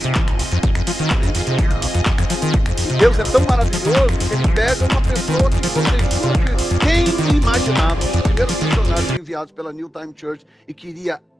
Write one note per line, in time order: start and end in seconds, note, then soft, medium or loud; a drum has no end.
0.00 9.17 C4 medium
0.00 9.17 F4 medium
0.00 9.17 G#4 medium
0.00 5.38 D#5 medium
0.00 closed hi-hat soft
0.04 0.17 C3 medium
0.15 0.29 F3 medium
0.15 kick loud
0.15 clap loud
0.15 closed hi-hat medium
0.28 0.41 F1 medium
0.28 finger snap medium
0.28 closed hi-hat soft
0.39 0.44 F2 loud
0.39 open hi-hat medium
0.52 0.58 F2 loud
0.52 closed hi-hat soft
0.63 0.70 F2 medium
0.63 kick loud
0.63 closed hi-hat medium
0.75 0.82 F2 loud
0.75 finger snap medium
0.75 closed hi-hat soft
0.87 0.91 F3 loud
0.87 open hi-hat loud
0.99 1.13 D#3 loud
0.99 closed hi-hat soft
1.10 1.15 D#2 medium
1.10 kick loud
1.10 clap loud
1.10 closed hi-hat medium
1.23 1.30 F2 loud
1.23 closed hi-hat soft
1.35 1.42 F2 medium
1.35 open hi-hat medium
1.47 1.60 C3 medium
1.47 closed hi-hat soft
1.58 1.72 F3 medium
1.58 kick loud
1.58 closed hi-hat medium
1.71 1.84 F1 medium
1.71 closed hi-hat soft
1.82 1.86 F2 loud
1.82 open hi-hat loud
1.94 2.01 F2 medium
1.94 closed hi-hat soft
2.06 2.13 F2 medium
2.06 kick loud
2.06 clap loud
2.06 closed hi-hat medium
2.18 2.25 F2 loud
2.18 finger snap medium
2.18 closed hi-hat soft
2.30 2.34 F3 loud
2.30 open hi-hat medium
2.42 2.55 D#3 loud
2.42 closed hi-hat soft
2.54 2.58 D#2 medium
2.54 kick loud
2.54 closed hi-hat medium
2.66 2.72 F2 loud
2.66 finger snap medium
2.66 closed hi-hat soft
2.77 2.84 F2 medium
2.77 open hi-hat loud
2.90 3.03 C3 medium
2.90 closed hi-hat soft
3.01 3.15 F3 medium
3.01 kick loud
3.01 clap loud
3.01 closed hi-hat medium
3.14 3.27 F1 medium
3.14 closed hi-hat soft
3.25 3.29 F2 loud
3.25 open hi-hat medium
3.37 3.44 F2 loud
3.37 closed hi-hat soft
3.49 3.56 F2 medium
3.49 kick loud
3.49 closed hi-hat medium
3.61 3.68 F2 loud
3.61 closed hi-hat soft
3.73 3.77 F3 loud
3.73 open hi-hat loud
3.85 3.98 D#3 medium
3.85 closed hi-hat soft
3.96 4.01 D#2 medium
3.96 kick loud
3.96 clap loud
3.96 closed hi-hat medium
4.09 4.15 F2 loud
4.09 finger snap medium
4.09 closed hi-hat soft
4.20 4.27 F2 medium
4.20 open hi-hat medium
4.33 4.46 C3 medium
4.33 closed hi-hat soft
4.44 4.58 F3 medium
4.44 kick loud
4.44 closed hi-hat medium
4.56 4.70 F1 medium
4.56 finger snap medium
4.56 closed hi-hat soft
4.68 4.72 F2 loud
4.68 open hi-hat loud
4.80 4.87 F2 loud
4.80 closed hi-hat soft
4.91 4.99 F2 medium
4.91 kick loud
4.91 clap loud
4.91 closed hi-hat medium
5.04 5.11 F2 loud
5.04 closed hi-hat soft
5.16 5.20 F3 loud
5.16 open hi-hat loud
5.28 5.38 D#3 loud
5.28 closed hi-hat soft
5.39 5.46 F2 medium
5.39 9.17 D5 medium
5.39 kick loud
5.39 closed hi-hat medium
5.52 5.58 F2 medium
5.52 closed hi-hat soft
5.63 5.67 F3 loud
5.63 open hi-hat loud
5.75 5.89 D#3 loud
5.75 closed hi-hat soft
5.87 5.91 D#2 medium
5.87 kick loud
5.87 clap loud
5.87 closed hi-hat medium
5.99 6.06 F2 loud
5.99 finger snap medium
5.99 closed hi-hat soft
6.11 6.18 F2 medium
6.11 open hi-hat medium
6.23 6.36 C3 medium
6.23 closed hi-hat soft
6.35 6.48 F3 medium
6.35 kick loud
6.35 closed hi-hat medium
6.47 6.60 F1 medium
6.47 finger snap medium
6.47 closed hi-hat soft
6.59 6.63 F2 loud
6.59 open hi-hat loud
6.71 6.77 F2 loud
6.71 closed hi-hat soft
6.82 6.89 F2 medium
6.82 kick loud
6.82 clap loud
6.82 closed hi-hat medium
6.94 7.01 F2 loud
6.94 closed hi-hat soft
7.06 7.10 F3 loud
7.06 open hi-hat loud
7.18 7.31 D#3 loud
7.18 closed hi-hat soft
7.30 7.34 D#2 medium
7.30 kick loud
7.30 closed hi-hat medium
7.42 7.49 F2 medium
7.42 closed hi-hat soft
7.54 7.60 F2 medium
7.54 open hi-hat loud
7.66 7.79 C3 medium
7.66 closed hi-hat soft
7.77 7.91 F3 medium
7.77 kick loud
7.77 clap loud
7.77 closed hi-hat medium
7.90 8.03 F1 medium
7.90 finger snap medium
7.90 closed hi-hat soft
8.01 8.06 F2 loud
8.01 open hi-hat medium
8.13 8.20 F2 loud
8.13 closed hi-hat soft
8.25 8.32 F2 medium
8.25 kick loud
8.25 closed hi-hat medium
8.37 8.44 F2 loud
8.37 finger snap medium
8.37 closed hi-hat soft
8.49 8.53 F3 loud
8.49 open hi-hat loud
8.61 8.74 D#3 loud
8.61 closed hi-hat soft
8.72 8.77 D#2 medium
8.72 kick loud
8.72 clap loud
8.72 closed hi-hat medium
8.85 8.92 F2 loud
8.85 closed hi-hat soft
8.97 9.03 F2 medium
8.97 open hi-hat medium
9.09 9.17 C3 medium
9.09 closed hi-hat soft